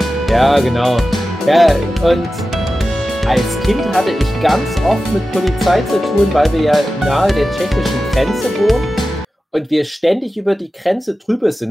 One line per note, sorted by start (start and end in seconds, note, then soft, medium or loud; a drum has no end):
0.00 0.21 D2 loud
0.00 0.28 B2 medium
0.00 0.29 F#3 medium
0.00 0.31 A3 medium
0.00 0.28 B3 medium
0.00 0.09 B3 medium
0.00 0.30 D4 medium
0.00 0.29 F#4 medium
0.00 0.26 B4 medium
0.00 0.29 B4 medium
0.00 0.53 B4 loud
0.00 0.27 A5 medium
0.00 snare loud
0.00 closed hi-hat medium
0.00 tambourine medium
0.28 0.49 E2 loud
0.28 1.66 E3 medium
0.28 1.26 G3 medium
0.28 2.78 G3 medium
0.28 0.85 B3 medium
0.28 0.83 E4 medium
0.28 1.27 E4 medium
0.28 1.27 F#4 medium
0.28 1.27 B4 loud
0.28 2.78 F#5 medium
0.28 2.78 E6 medium
0.28 muted clean electric guitar stroke soft
0.28 kick loud
0.28 open hi-hat medium
0.42 0.51 A3 medium
0.56 0.77 E2 loud
0.56 0.65 A3 medium
0.56 1.65 B4 medium
0.56 closed hi-hat medium
0.83 0.93 B3 medium
0.83 1.69 B3 soft
0.83 1.73 E4 medium
0.83 closed hi-hat medium
0.98 1.09 E2 medium
0.98 muted clean electric guitar stroke soft
0.98 kick medium
0.98 closed hi-hat soft
1.12 1.33 F#2 medium
1.12 1.22 A3 medium
1.12 snare loud
1.12 closed hi-hat medium
1.12 tambourine medium
1.27 muted clean electric guitar stroke soft
1.40 1.53 G3 medium
1.40 1.53 E4 medium
1.40 1.53 F#4 medium
1.40 1.53 B4 medium
1.40 closed hi-hat medium
1.54 2.52 G3 medium
1.54 1.64 B3 medium
1.54 2.53 E4 medium
1.54 2.53 F#4 medium
1.54 2.53 B4 loud
1.67 1.90 G2 medium
1.67 2.80 E3 medium
1.67 2.82 B3 medium
1.67 kick loud
1.67 closed hi-hat medium
1.73 2.83 E4 medium
1.82 1.92 D4 medium
1.96 2.18 E2 medium
1.96 muted clean electric guitar stroke soft
1.96 kick loud
1.96 closed hi-hat medium
2.11 2.20 B3 medium
2.25 muted clean electric guitar stroke soft
2.25 high tom medium
2.39 2.48 A3 medium
2.39 mid tom medium
2.52 2.74 G#1 medium
2.52 2.62 G3 medium
2.52 2.83 E5 loud
2.52 mid tom medium
2.67 floor tom medium
2.80 3.02 A1 loud
2.80 3.08 A2 medium
2.80 3.09 E3 medium
2.80 3.17 A3 medium
2.80 2.90 A3 medium
2.80 3.07 A3 medium
2.80 3.17 E4 medium
2.80 3.18 G4 medium
2.80 4.75 A4 medium
2.80 3.38 C#5 loud
2.80 3.18 C#5 medium
2.80 4.75 G5 medium
2.80 4.75 C#6 medium
2.80 kick loud
2.80 crash medium
3.08 3.93 E3 soft
3.08 3.95 A3 medium
3.08 3.18 B3 medium
3.08 closed hi-hat medium
3.22 3.33 A2 medium
3.22 3.72 A3 medium
3.22 3.72 E4 medium
3.22 3.72 G4 medium
3.22 3.72 C#5 medium
3.22 muted clean electric guitar stroke soft
3.22 kick medium
3.37 3.58 A1 medium
3.37 3.46 A3 medium
3.37 3.95 B4 loud
3.37 snare loud
3.37 closed hi-hat medium
3.37 tambourine medium
3.51 muted clean electric guitar stroke soft
3.65 kick medium
3.65 closed hi-hat medium
3.78 4.75 A3 medium
3.78 3.88 B3 medium
3.78 4.77 E4 medium
3.78 4.77 G4 medium
3.78 4.77 E5 medium
3.92 4.77 A2 medium
3.92 4.78 E3 medium
3.92 4.77 A3 medium
3.92 5.05 A4 loud
3.92 closed hi-hat medium
4.07 4.16 C#4 medium
4.21 4.42 A1 medium
4.21 muted clean electric guitar stroke soft
4.21 kick loud
4.21 closed hi-hat medium
4.35 4.44 B3 medium
4.49 4.70 B1 loud
4.49 4.58 B3 medium
4.49 snare loud
4.49 closed hi-hat medium
4.49 tambourine medium
4.76 4.98 A1 loud
4.76 6.15 D3 medium
4.76 5.75 A3 loud
4.76 5.35 A3 medium
4.76 5.32 D4 medium
4.76 5.75 D4 medium
4.76 5.75 F#4 medium
4.76 7.27 A4 medium
4.76 5.75 C#5 medium
4.76 7.27 F#5 medium
4.76 muted clean electric guitar stroke soft
4.76 kick loud
4.76 open hi-hat medium
4.91 5.00 A3 medium
5.05 5.26 A1 loud
5.05 5.14 A3 medium
5.05 6.14 F#4 medium
5.05 closed hi-hat medium
5.32 6.19 A3 soft
5.32 5.42 B3 medium
5.32 6.22 D4 medium
5.32 closed hi-hat medium
5.47 5.58 A1 medium
5.47 muted clean electric guitar stroke soft
5.47 kick medium
5.61 5.82 B1 medium
5.61 5.70 A3 medium
5.61 snare loud
5.61 closed hi-hat medium
5.61 tambourine medium
5.75 muted clean electric guitar stroke soft
5.88 6.01 A3 medium
5.88 6.01 D4 medium
5.88 6.01 F#4 medium
5.88 6.02 C#5 loud
5.88 closed hi-hat medium
6.03 7.01 A3 medium
6.03 6.12 B3 medium
6.03 7.01 D4 medium
6.03 7.01 F#4 medium
6.03 7.02 C#5 loud
6.15 6.38 C#2 loud
6.15 7.28 D3 medium
6.15 7.30 A3 medium
6.15 closed hi-hat medium
6.22 7.32 D4 medium
6.31 6.40 C#4 medium
6.45 6.66 A1 medium
6.45 muted clean electric guitar stroke soft
6.45 kick loud
6.45 closed hi-hat medium
6.59 6.68 B3 medium
6.73 muted clean electric guitar stroke soft
6.73 snare loud
6.73 closed hi-hat medium
6.73 tambourine medium
6.87 6.96 A3 medium
7.01 7.22 A#1 loud
7.01 7.10 F#3 medium
7.01 7.14 F#5 loud
7.01 open hi-hat medium
7.29 7.50 B1 loud
7.29 7.57 B2 medium
7.29 7.58 F#3 medium
7.29 7.66 A3 medium
7.29 7.38 A3 medium
7.29 7.55 B3 medium
7.29 7.66 D4 medium
7.29 7.66 F#4 medium
7.29 9.24 B4 medium
7.29 7.66 B4 medium
7.29 7.73 D5 loud
7.29 9.24 A5 medium
7.29 kick loud
7.29 closed hi-hat medium
7.57 8.42 F#3 soft
7.57 8.43 B3 medium
7.57 7.66 B3 medium
7.57 closed hi-hat medium
7.71 7.82 B2 medium
7.71 8.20 A3 medium
7.71 8.20 D4 medium
7.71 8.21 F#4 medium
7.71 8.21 B4 medium
7.71 8.15 C#5 loud
7.71 muted clean electric guitar stroke soft
7.71 kick medium
7.85 8.06 B1 medium
7.85 7.94 A3 medium
7.85 snare loud
7.85 closed hi-hat medium
7.85 tambourine medium
8.00 muted clean electric guitar stroke soft
8.13 8.43 B4 medium
8.13 kick medium
8.13 closed hi-hat medium
8.27 9.25 A3 medium
8.27 8.36 B3 medium
8.27 9.25 D4 medium
8.27 9.25 F#4 medium
8.27 9.25 A4 medium
8.40 9.25 B2 medium
8.40 9.25 F#3 medium
8.40 9.25 B3 medium
8.40 9.25 A4 loud
8.40 closed hi-hat medium
8.55 8.64 D4 medium
8.69 8.91 B1 medium
8.69 muted clean electric guitar stroke soft
8.69 kick loud
8.69 closed hi-hat medium
8.83 8.92 B3 medium
8.98 9.19 D2 loud
8.98 9.07 B3 medium
8.98 snare loud
8.98 closed hi-hat medium
8.98 tambourine medium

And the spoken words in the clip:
Ja, genau. Ja, und als Kind hatte ich ganz oft mit Polizei zu tun, weil wir ja nahe der tschechischen Grenze wohnen und wir ständig über die Grenze drüber sind.